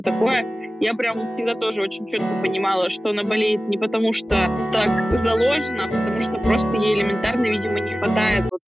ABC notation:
X:1
M:4/4
L:1/16
Q:"Swing 16ths" 1/4=113
K:Dlyd
V:1 name="Clarinet"
z16 | z16 | F4 A4 B4 A3 z | F4 A4 B4 F F A2 |]
V:2 name="Nylon-string guitar"
[D,E,F,A,FA]2 [E,A,FA]6 [E,A,FA]8 | [D,E,F,A,FA]2 [E,A,FA]6 [E,A,FA]8 | [D,E,F,A,FA]2 [E,A,FA] [E,A,FA] [D,E,F,A,FA]2 [E,A,FA] [E,A,FA]2 [E,A,FA]2 [E,A,FA] [D,E,F,A,FA]2 [E,A,FA] [E,A,FA] | [D,E,F,A,FA]2 [E,A,FA] [E,A,FA] [D,E,F,A,FA]2 [E,A,FA] [E,A,FA]2 [E,A,FA]2 [E,A,FA] [D,E,F,A,FA]2 [E,A,FA] [FA] |]
V:3 name="Upright bass" clef=bass
z16 | z16 | D,,4- D,, z E,,8- E,,2 | D,,4- D,, z F,,8 B,,,2 |]